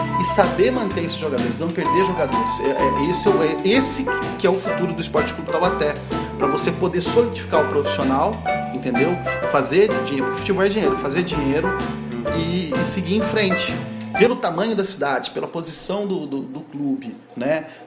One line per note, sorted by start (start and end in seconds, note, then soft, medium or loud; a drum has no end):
0.00 0.72 C2 loud
0.00 0.19 C3 medium
0.00 0.19 E3 medium
0.00 0.19 A3 medium
0.00 0.31 A3 medium
0.00 0.32 D4 medium
0.00 0.19 E4 medium
0.00 0.32 E4 medium
0.00 0.19 A4 medium
0.00 0.12 E5 loud
0.08 0.14 A#5 medium
0.12 0.27 B5 loud
0.28 0.43 E5 medium
0.43 0.55 C3 medium
0.43 0.55 E3 medium
0.43 0.55 A3 medium
0.43 0.56 E4 medium
0.43 0.56 A4 medium
0.43 1.35 C5 loud
0.43 snare medium
0.43 hi-hat pedal medium
0.43 ride medium
0.73 0.88 A3 medium
0.73 0.88 D4 soft
0.73 0.89 E4 medium
0.90 1.66 G2 medium
0.90 1.13 C3 medium
0.90 1.13 E3 medium
0.90 1.14 A3 medium
0.90 1.14 E4 medium
0.90 1.14 A4 medium
0.90 ride medium
1.37 1.49 C3 medium
1.37 1.50 E3 medium
1.37 1.50 A3 medium
1.37 1.50 E4 medium
1.37 1.50 A4 medium
1.37 snare medium
1.37 hi-hat pedal medium
1.37 ride medium
1.69 ride medium
1.81 2.61 G1 loud
1.81 2.08 G3 medium
1.81 2.20 A3 medium
1.81 2.21 B3 medium
1.81 2.21 E4 medium
1.81 1.85 A#5 medium
1.81 ride medium
1.85 2.08 B3 medium
1.85 2.08 E4 medium
1.85 2.08 G4 medium
1.85 2.00 B5 loud
2.01 2.16 A5 medium
2.17 2.32 G5 medium
2.28 2.44 G3 medium
2.28 2.44 B3 medium
2.28 2.32 A#5 medium
2.28 snare medium
2.28 hi-hat pedal medium
2.28 ride medium
2.33 2.45 E4 medium
2.33 2.45 G4 medium
2.33 2.48 B5 loud
2.48 2.63 A5 medium
2.64 2.79 A5 loud
2.64 ride medium
2.76 3.55 D2 loud
2.76 3.02 D3 medium
2.76 3.15 F#3 medium
2.76 3.02 F#3 medium
2.76 3.02 A3 medium
2.76 3.15 B3 medium
2.76 3.02 D4 medium
2.76 3.16 E4 medium
2.76 3.02 F#4 medium
2.76 2.80 A#5 medium
2.76 ride medium
2.80 3.03 B4 medium
2.80 2.95 B5 loud
2.96 3.10 A5 loud
3.12 3.27 A5 loud
3.26 3.39 D3 medium
3.26 3.39 F#3 medium
3.26 3.39 A3 medium
3.26 3.71 D4 medium
3.26 3.39 D4 medium
3.26 3.75 F#4 medium
3.26 3.56 F#4 loud
3.26 3.39 F#4 medium
3.26 3.39 B4 medium
3.26 3.58 D5 loud
3.26 snare medium
3.26 hi-hat pedal medium
3.26 ride medium
3.58 ride soft
3.73 4.20 G1 medium
3.73 3.97 G3 medium
3.73 3.97 B3 medium
3.73 3.97 E4 medium
3.73 4.04 E4 medium
3.73 3.98 G4 medium
3.73 4.07 A4 medium
3.73 ride medium
4.07 4.61 G4 medium
4.07 4.67 B4 loud
4.21 4.67 B1 loud
4.21 4.34 G3 medium
4.21 4.34 B3 medium
4.21 4.34 E4 medium
4.21 4.34 G4 medium
4.21 snare medium
4.21 hi-hat pedal medium
4.21 ride medium
4.54 ride medium
4.65 5.15 D2 medium
4.65 5.17 D5 loud
4.65 4.69 E5 medium
4.65 ride medium
4.69 4.92 G3 medium
4.69 4.92 B3 medium
4.69 4.93 E4 medium
4.69 4.92 G4 medium
4.69 5.13 B4 medium
5.16 5.63 E2 medium
5.16 5.28 G3 medium
5.16 5.29 B3 medium
5.16 5.29 E4 medium
5.16 5.29 G4 medium
5.16 5.32 B4 medium
5.16 5.31 E5 loud
5.16 snare medium
5.16 hi-hat pedal medium
5.16 ride medium
5.48 5.63 A4 medium
5.48 5.63 C5 medium
5.48 ride soft
5.63 6.10 C2 medium
5.63 5.86 C3 medium
5.63 5.86 E3 medium
5.63 5.87 A3 medium
5.63 5.87 E4 medium
5.63 6.08 G4 medium
5.63 5.87 A4 medium
5.63 6.12 B4 medium
5.63 ride medium
5.95 ride soft
6.11 6.57 D2 loud
6.11 6.23 C3 medium
6.11 6.23 E3 medium
6.11 6.23 A3 medium
6.11 6.24 E4 medium
6.11 6.27 E4 medium
6.11 6.25 A4 medium
6.11 6.24 A4 medium
6.11 snare medium
6.11 hi-hat pedal medium
6.11 ride medium
6.41 7.02 E4 medium
6.41 7.07 G4 medium
6.41 ride soft
6.58 7.04 E2 medium
6.58 6.81 C3 medium
6.58 6.82 E3 medium
6.58 6.82 A3 medium
6.58 6.82 E4 medium
6.58 6.82 A4 medium
6.58 ride medium
7.05 7.52 F#2 medium
7.05 7.18 C3 medium
7.05 7.18 E3 medium
7.05 7.19 A3 medium
7.05 7.50 E4 medium
7.05 7.19 E4 medium
7.05 7.50 A4 medium
7.05 7.19 A4 medium
7.05 snare medium
7.05 hi-hat pedal medium
7.05 ride medium
7.38 ride soft
7.53 7.99 G2 medium
7.53 7.76 G3 medium
7.53 7.76 B3 medium
7.53 7.76 E4 medium
7.53 7.76 G4 medium
7.53 7.69 G4 medium
7.53 7.68 B4 loud
7.53 ride medium
7.85 8.44 B4 medium
7.85 8.47 D5 loud
8.00 8.46 E2 medium
8.00 8.12 G3 medium
8.00 8.13 B3 medium
8.00 8.13 E4 medium
8.00 8.13 G4 medium
8.00 snare medium
8.00 hi-hat pedal medium
8.00 ride medium
8.33 ride soft
8.46 8.94 D2 medium
8.46 8.71 G3 medium
8.46 8.71 B3 medium
8.46 8.71 E4 medium
8.46 8.92 D5 medium
8.46 8.96 F#5 loud
8.46 ride medium
8.50 8.72 G4 medium
8.94 9.41 C2 medium
8.94 9.08 G3 medium
8.94 9.08 B3 medium
8.94 9.08 E4 medium
8.94 9.08 G4 medium
8.94 9.09 E5 medium
8.94 9.09 G5 loud
8.94 snare medium
8.94 hi-hat pedal medium
8.94 ride medium
9.26 9.41 C5 medium
9.26 9.43 E5 loud
9.26 ride soft
9.42 9.88 B1 medium
9.42 9.65 G3 medium
9.42 9.65 B3 medium
9.42 9.66 E4 medium
9.42 9.66 G4 medium
9.42 9.87 B4 medium
9.42 9.86 D5 loud
9.42 ride medium
9.89 10.36 A1 loud
9.89 10.02 G3 medium
9.89 10.02 B3 medium
9.89 10.02 E4 medium
9.89 10.20 G4 medium
9.89 10.02 G4 medium
9.89 10.22 C5 medium
9.89 snare medium
9.89 hi-hat pedal medium
9.89 ride medium
10.20 10.81 G4 medium
10.20 10.86 B4 medium
10.37 10.84 G1 medium
10.37 10.60 G3 medium
10.37 10.61 B3 medium
10.37 10.61 E4 medium
10.37 10.61 G4 medium
10.37 ride medium
10.84 11.31 B1 medium
10.84 10.96 G3 medium
10.84 10.97 B3 medium
10.84 10.97 E4 medium
10.84 11.29 E4 medium
10.84 11.28 G4 medium
10.84 10.97 G4 medium
10.84 hi-hat pedal medium
10.84 high tom soft
11.01 high tom medium
11.17 high tom medium
11.32 11.78 C2 medium
11.32 11.55 C3 medium
11.32 11.55 E3 medium
11.32 11.55 A3 medium
11.32 11.55 E4 medium
11.32 11.47 E4 medium
11.32 11.46 A4 medium
11.32 11.55 A4 medium
11.32 kick medium
11.32 crash medium
11.64 12.23 G4 medium
11.64 12.28 B4 loud
11.78 12.25 D2 medium
11.78 11.91 C3 medium
11.78 11.91 E3 medium
11.78 11.91 A3 medium
11.78 11.92 E4 medium
11.78 11.92 A4 medium
11.78 snare medium
11.78 hi-hat pedal medium
11.78 ride medium
12.11 ride soft
12.25 12.73 E2 medium
12.25 12.50 C3 soft
12.25 12.50 E3 medium
12.25 12.50 A3 medium
12.25 12.50 E4 medium
12.25 12.71 A4 medium
12.25 12.50 A4 medium
12.25 12.75 D5 loud
12.25 ride medium
12.72 13.20 F#2 medium
12.72 12.86 C3 medium
12.72 12.87 E3 medium
12.72 12.86 A3 medium
12.72 12.87 E4 medium
12.72 13.18 A4 medium
12.72 12.87 A4 medium
12.72 13.22 C5 medium
12.72 snare medium
12.72 hi-hat pedal medium
12.72 ride medium
13.05 ride soft
13.20 13.67 G2 medium
13.20 13.44 C3 medium
13.20 13.44 E3 medium
13.20 13.44 A3 medium
13.20 13.45 E4 medium
13.20 13.35 A4 medium
13.20 13.45 A4 medium
13.20 13.34 D5 medium
13.20 ride medium
13.50 14.11 C5 medium
13.50 14.11 E5 loud
13.68 14.14 A2 loud
13.68 13.80 C3 medium
13.68 13.81 E3 medium
13.68 13.81 A3 medium
13.68 13.81 E4 medium
13.68 13.81 A4 medium
13.68 snare medium
13.68 hi-hat pedal medium
13.68 ride medium
14.01 ride medium
14.15 14.27 E2 medium
14.15 14.27 C3 medium
14.15 14.27 E3 medium
14.15 14.27 A3 medium
14.15 14.27 E4 medium
14.15 14.27 A4 medium
14.15 14.27 E5 medium
14.15 14.27 G5 loud
14.15 ride medium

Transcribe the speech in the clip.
e saber manter esses jogadores, não perder jogadores. É, é esse, é, esse que é o futuro do Esporte Clube Taubaté. Para você poder solidificar o profissional, entendeu? Fazer dinheiro, porque futebol é dinheiro, fazer dinheiro uhum. e, e seguir em frente pelo tamanho da cidade, pela posição do, do, do clube, né?